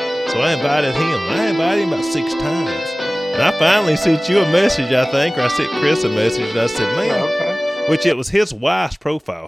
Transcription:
0.00 0.23 C2 medium
0.00 0.23 C3 medium
0.00 0.26 C4 medium
0.00 0.27 E4 medium
0.00 0.27 G4 medium
0.00 0.61 A4 loud
0.00 0.27 B4 medium
0.00 3.02 D5 loud
0.26 2.96 C2 medium
0.26 2.96 C3 medium
0.26 0.52 C4 medium
0.26 0.52 E4 medium
0.26 0.53 G4 medium
0.26 0.53 B4 medium
0.26 0.62 C5 medium
0.60 0.86 C4 medium
0.60 0.87 E4 medium
0.60 0.87 G4 medium
0.60 0.87 A4 medium
0.60 0.93 A4 medium
0.95 1.20 C4 medium
0.95 1.21 E4 medium
0.95 1.21 G4 medium
0.95 1.30 G4 medium
0.95 1.21 C5 medium
1.29 1.55 C4 medium
1.29 1.55 E4 medium
1.29 2.70 E4 medium
1.29 1.55 G4 medium
1.29 1.55 A4 medium
1.63 1.89 C4 medium
1.63 1.89 E4 medium
1.63 1.89 G4 medium
1.63 1.89 C5 medium
1.97 2.23 C4 medium
1.97 2.23 E4 medium
1.97 2.23 G4 medium
1.97 2.24 C5 medium
2.31 2.57 C4 medium
2.31 2.57 E4 medium
2.31 2.57 G4 medium
2.31 2.57 C5 loud
2.65 2.91 C4 medium
2.65 2.91 E4 medium
2.65 2.91 G4 medium
2.65 2.92 B4 medium
2.65 3.00 C5 loud
2.99 5.68 G1 medium
2.99 5.68 G2 medium
2.99 3.25 B3 medium
2.99 3.25 D4 medium
2.99 3.25 G4 medium
2.99 3.35 B4 loud
2.99 3.25 B4 medium
3.33 3.59 B3 medium
3.33 3.59 D4 medium
3.33 3.59 G4 medium
3.33 3.68 D5 loud
3.33 3.60 D5 medium
3.68 3.93 B3 medium
3.68 3.93 D4 medium
3.68 3.94 G4 medium
3.68 3.94 D5 medium
3.68 4.00 E5 loud
4.01 4.27 B3 medium
4.01 4.27 D4 medium
4.01 4.28 G4 medium
4.01 4.28 B4 medium
4.01 4.34 E5 loud
4.36 4.61 B3 medium
4.36 4.61 D4 medium
4.36 4.62 G4 medium
4.36 4.62 B4 loud
4.36 4.70 D5 loud
4.70 4.95 B3 medium
4.70 4.96 D4 medium
4.70 4.96 G4 medium
4.70 4.96 B4 medium
4.70 5.05 E5 loud
5.04 5.30 B3 medium
5.04 5.30 D4 medium
5.04 5.30 G4 medium
5.04 5.30 B4 medium
5.04 5.39 F#5 loud
5.38 5.64 B3 medium
5.38 5.64 D4 medium
5.38 5.64 G4 medium
5.38 5.73 G4 loud
5.38 5.64 B4 medium
5.72 8.12 B1 medium
5.72 8.12 B2 medium
5.72 5.98 B3 loud
5.72 5.98 D4 medium
5.72 5.98 F#4 medium
5.72 6.43 F#4 loud
5.72 5.98 B4 medium
6.06 6.32 B3 medium
6.06 6.32 D4 medium
6.06 6.32 F#4 medium
6.06 6.32 A4 medium
6.40 6.66 B3 medium
6.40 6.66 D4 medium
6.40 6.66 F#4 medium
6.40 6.76 A4 medium
6.40 6.66 B4 medium
6.74 7.00 B3 medium
6.74 7.00 D4 medium
6.74 7.00 F#4 medium
6.74 7.00 A4 medium
6.74 7.11 B4 medium
7.08 7.34 B3 medium
7.08 7.34 D4 medium
7.08 7.34 F#4 medium
7.08 7.34 D5 loud
7.08 8.12 D5 medium
7.42 7.68 B3 medium
7.42 7.68 D4 medium
7.42 7.68 F#4 medium
7.42 7.69 D5 medium
7.76 8.02 B3 medium
7.76 8.02 D4 medium
7.76 8.02 F#4 medium
7.76 8.02 B4 medium

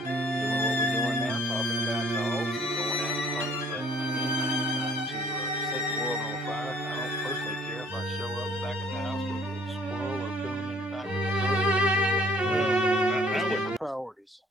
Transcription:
0.00 1.24 F4 medium
0.05 1.30 C3 medium
0.05 1.30 F5 loud
0.05 1.31 A6 loud
1.27 2.57 A#2 medium
1.27 3.75 F4 medium
1.27 3.80 D5 medium
1.27 2.14 G6 loud
2.13 2.54 A6 loud
2.54 3.78 D3 medium
2.54 3.42 B6 loud
3.40 3.63 F6 loud
3.61 3.81 G#6 loud
3.78 5.06 C3 medium
3.78 5.05 D#4 medium
3.78 6.44 G5 medium
3.78 5.10 G6 loud
5.08 7.87 D3 medium
5.08 6.41 G4 medium
5.08 6.47 A#6 loud
6.43 7.87 F#4 medium
6.43 6.90 F#5 medium
6.43 7.88 A6 loud
6.91 7.43 G5 medium
7.41 7.93 A5 medium
7.88 10.77 G2 medium
7.88 8.88 A#4 medium
7.88 10.22 A#5 medium
7.88 8.88 G6 medium
8.88 9.44 C5 medium
8.93 9.44 C4 medium
9.42 11.04 D4 medium
9.42 11.02 D5 medium
11.02 12.25 G2 medium
11.02 12.41 G4 loud
11.02 11.30 A#4 medium
11.02 12.42 G5 loud
11.29 11.55 D5 medium
11.53 11.78 A#4 medium
11.77 11.97 D5 medium
11.97 12.19 A#4 medium
12.18 12.39 D5 medium
12.39 13.55 A2 medium
12.39 13.28 F#4 loud
12.39 12.63 C5 medium
12.39 13.28 F#5 loud
12.62 12.84 D5 medium
12.83 13.06 C5 medium
13.05 13.25 D5 medium
13.26 13.68 G4 loud
13.26 13.48 C5 medium
13.26 13.72 G5 medium
13.47 13.68 D5 medium
13.68 13.77 A#2 medium
13.68 13.77 F4 loud
13.68 13.77 A#4 medium
13.68 13.77 F5 loud

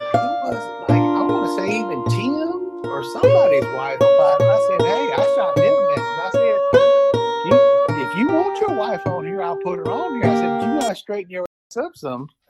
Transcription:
0.00 0.43 A#2 medium
0.00 0.87 D4 soft
0.00 0.14 D5 medium
0.14 0.51 F5 medium
0.52 0.90 A#4 medium
0.89 1.59 A#2 medium
0.89 5.51 D4 medium
0.89 1.66 F4 medium
0.89 1.29 A#4 medium
1.29 2.84 A#4 soft
1.68 5.51 F4 soft
2.06 2.76 A#2 medium
2.84 3.23 A#4 soft
3.23 3.94 A#2 medium
3.23 3.61 C#5 medium
3.62 4.00 A#4 medium
4.01 4.38 C#5 loud
4.40 5.10 A#2 medium
4.40 4.78 C#5 medium
4.79 5.17 A#4 medium
5.18 5.55 C#5 medium
5.56 6.26 D#3 medium
5.56 5.95 C#5 medium
5.97 6.34 A#4 medium
6.34 6.73 C#5 medium
6.73 7.42 D#3 medium
6.73 7.12 C#5 loud
7.14 7.51 A#4 medium
7.51 7.88 C#5 medium
7.88 8.59 D#3 medium
7.88 8.66 A#4 medium
8.29 8.67 G4 soft
8.68 10.18 G4 soft
9.06 9.75 D#3 medium
9.85 10.25 A#4 medium
10.23 10.89 D#3 medium
10.23 10.89 A#3 medium
10.23 10.60 G4 medium
10.23 10.61 A#4 soft
10.62 10.81 G4 soft
10.81 10.89 A#4 soft

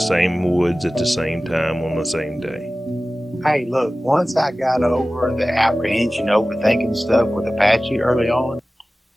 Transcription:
0.00 0.90 D2 soft
0.00 0.92 A2 soft
0.00 0.96 F#3 soft
0.00 0.90 A3 soft
0.00 0.96 A4 soft
0.00 0.92 D5 medium
0.00 0.91 E5 medium
0.00 0.97 F#5 medium
0.00 0.96 G#5 medium
0.00 0.96 A5 medium
0.45 0.93 D3 soft
0.95 2.84 B2 medium
0.95 1.91 F#4 soft
0.95 1.87 D5 medium
1.43 2.37 F#3 soft
1.91 3.77 D4 soft
1.91 3.78 F#4 soft
1.91 3.77 D5 medium
2.38 3.32 F#3 soft
2.86 4.72 B2 soft
3.33 4.27 F#3 soft
3.80 4.73 D4 soft
4.29 4.75 F#3 soft
4.76 8.55 E2 medium
4.76 6.64 G#4 medium
4.76 5.25 B4 medium
5.22 7.11 B2 soft
5.22 5.68 C#5 medium
5.68 6.19 D5 medium
5.73 7.59 E3 soft
6.17 7.14 G#3 soft
6.17 6.62 E5 medium
6.63 7.14 G#4 medium
6.63 7.11 C#5 medium
6.63 7.09 E5 medium
6.68 8.55 B3 medium
7.13 8.55 G#3 soft
7.13 8.55 G#4 medium
7.13 8.06 C#5 medium
7.64 8.57 B2 soft
8.08 8.58 E3 soft
8.08 8.59 F#4 soft
8.08 8.59 B4 soft
8.08 8.59 D5 medium

